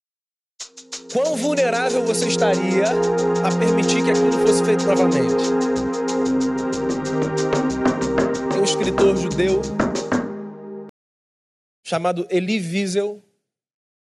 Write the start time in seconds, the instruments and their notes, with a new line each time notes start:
0.60 ambient pad F3 C4 G#4 A#4, cabasa
0.77 cabasa
0.93 cabasa
1.10 cabasa
1.25 cabasa
1.42 cabasa
1.57 cabasa
1.74 cabasa
1.90 cabasa
2.07 cabasa
2.22 cabasa
2.39 cabasa
2.54 cabasa
2.71 cabasa
2.86 cabasa
3.03 cabasa
3.18 cabasa
3.35 cabasa
3.51 cabasa
3.68 cabasa
3.83 cabasa
4.00 cabasa
4.15 cabasa
4.32 cabasa
4.47 cabasa
4.64 cabasa
4.80 cabasa
4.97 cabasa
5.12 cabasa
5.29 cabasa
5.44 cabasa
5.61 cabasa
5.76 analog synth bass C2, ambient pad D#3 G4 A#4, cabasa
5.93 cabasa
6.09 cabasa
6.25 analog synth bass G1, cabasa
6.41 cabasa
6.58 cabasa
6.72 analog synth bass G1, cabasa
6.89 high conga, cabasa
7.05 cabasa
7.22 analog synth bass G1, muted conga, cabasa
7.38 cabasa
7.53 muted conga, high conga, cabasa
7.69 analog synth bass C2, cabasa
7.85 muted conga, low conga, cabasa
8.01 analog synth bass C2, high conga, cabasa
8.18 low conga, cabasa
8.34 analog synth bass F1, ambient pad G#3, cabasa
8.51 muted conga, cabasa
8.67 cabasa
8.83 analog synth bass C2, muted conga, cabasa
8.98 low conga, cabasa
9.16 cabasa
9.31 analog synth bass C2, cabasa
9.48 cabasa
9.64 cabasa
9.79 analog synth bass C2, high conga, low conga, cabasa
9.95 muted conga, cabasa
10.12 low conga, cabasa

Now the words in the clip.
Quão vulnerável você estaria a permitir que aquilo fosse feito novamente? Tem um escritor judeu chamado Elie Wiesel,